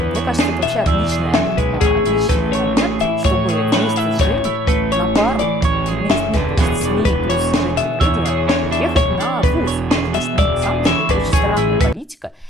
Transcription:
Already playing: fingered electric bass E2, clean electric guitar E3 B3 D4 B4 C#5
0.15 clean electric guitar C#5, closed hi-hat
0.38 clean electric guitar G#4, snare, closed hi-hat
0.62 clean electric guitar B2 E5, closed hi-hat
0.86 fingered electric bass E2, clean electric guitar D5 E5, kick, closed hi-hat
1.09 clean electric guitar G#4, closed hi-hat
1.33 clean electric guitar F#3 E5, snare, closed hi-hat
1.57 fingered electric bass B1, clean electric guitar G#3 B4, kick, closed hi-hat
1.81 fingered electric bass A1, clean electric guitar A2 A3 E4 G#4, kick, closed hi-hat
1.85 clean electric guitar G#4 C#5
2.05 fingered electric bass A1, clean electric guitar E4, closed hi-hat
2.29 fingered electric bass A1, clean electric guitar A3 B4, kick, snare, closed hi-hat
2.52 clean electric guitar C#5, closed hi-hat
2.77 clean electric guitar G#4, snare, closed hi-hat
3.00 clean electric guitar E3 E5, closed hi-hat
3.24 fingered electric bass A2, clean electric guitar C#5, kick, closed hi-hat
3.49 clean electric guitar G#4, closed hi-hat
3.72 clean electric guitar A2 B4 C#5, snare, closed hi-hat
3.96 clean electric guitar E4 E5, closed hi-hat
4.19 fingered electric bass A1, clean electric guitar A2 C#5, kick, closed hi-hat
4.44 clean electric guitar E4, closed hi-hat
4.67 fingered electric bass A1, clean electric guitar A3 B4, kick, closed hi-hat
4.92 clean electric guitar C#5, closed hi-hat
5.15 clean electric guitar G#4, snare, closed hi-hat
5.39 clean electric guitar E3 D5, closed hi-hat
5.62 fingered electric bass A1, clean electric guitar C#5, kick, closed hi-hat
5.86 clean electric guitar G#4, closed hi-hat
6.09 fingered electric bass F#1, clean electric guitar C#3 E5, snare, closed hi-hat
6.33 fingered electric bass E1, clean electric guitar D3 B4, kick, snare, closed hi-hat
6.58 fingered electric bass E1, clean electric guitar E3 B3 D4 G#4, kick, closed hi-hat
6.62 clean electric guitar G#4 C#5
6.81 fingered electric bass E1, clean electric guitar D4, closed hi-hat
7.05 fingered electric bass E1, clean electric guitar B3 B4, kick, closed hi-hat
7.29 clean electric guitar C#5, closed hi-hat
7.53 clean electric guitar G#4, snare, closed hi-hat
7.76 clean electric guitar B2 E5, closed hi-hat
8.00 fingered electric bass E2, clean electric guitar C#5 E5, kick, closed hi-hat
8.25 clean electric guitar G#4, closed hi-hat
8.47 clean electric guitar E3 C#5, snare, closed hi-hat
8.71 clean electric guitar D4 E5, closed hi-hat
8.96 fingered electric bass E1, clean electric guitar E3 C#5, kick, closed hi-hat
9.20 clean electric guitar D4, closed hi-hat
9.43 fingered electric bass E1, clean electric guitar B3 B4, kick, closed hi-hat
9.67 clean electric guitar C#5, closed hi-hat
9.91 clean electric guitar G#4, snare, closed hi-hat
10.13 clean electric guitar B2 E5, closed hi-hat
10.38 fingered electric bass E1, clean electric guitar D5 E5, kick, closed hi-hat
10.62 clean electric guitar G#4, closed hi-hat
10.85 clean electric guitar E3 C#5 E5, snare, closed hi-hat
11.09 fingered electric bass G#1, clean electric guitar D4 B4, kick, closed hi-hat
11.32 fingered electric bass A1, clean electric guitar A2 G#4 C#5, kick, closed hi-hat
11.56 fingered electric bass A1, clean electric guitar E4, closed hi-hat
11.80 fingered electric bass A1, clean electric guitar A3 B4, kick, closed hi-hat

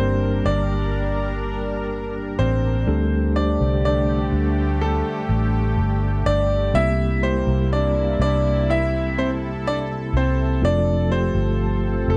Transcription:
Already playing: fingered electric bass G1, tine electric piano G2 G3 A#3 D4 G4 A#4, analog synth pad G3 D4 A#4, grand piano C4 C5
0.45 fingered electric bass G1, grand piano D4 D5
2.39 fingered electric bass A1, grand piano C4 C5
2.86 fingered electric bass D2, analog synth pad D3 A3 G4, tine electric piano D3 G3 A3 D4 G4 A4
3.36 tine electric piano G3 A3 D4 G4 C5, grand piano D4 D5
3.60 fingered electric bass C2
3.85 grand piano D4 D5
4.32 fingered electric bass D2
4.81 grand piano A3 A4
5.29 fingered electric bass A1
5.77 fingered electric bass G1
6.26 fingered electric bass G1, grand piano D4 D5
6.74 fingered electric bass C2, tine electric piano C3 G3 A#3 C4 E4 G4, analog synth pad C3 A#3 E4, grand piano E4 E5
7.22 tine electric piano G3 A#3 C4 E4 G4, grand piano C4 C5
7.47 fingered electric bass C2
7.73 grand piano D4 D5
8.19 fingered electric bass C2, grand piano D4 D5
8.69 grand piano E4 E5, analog synth pad A4
9.18 grand piano C4 C5
9.67 grand piano D4 D5
10.14 fingered electric bass C2, grand piano C4 C5
10.61 fingered electric bass F1, tine electric piano F3 A3 C4 F4 A4, analog synth pad F3 C4 A4, grand piano D4 D5
11.10 tine electric piano F3 A3 C4 F4 G4, grand piano C4 C5
11.34 fingered electric bass G1
12.08 fingered electric bass F1, grand piano A3 A4

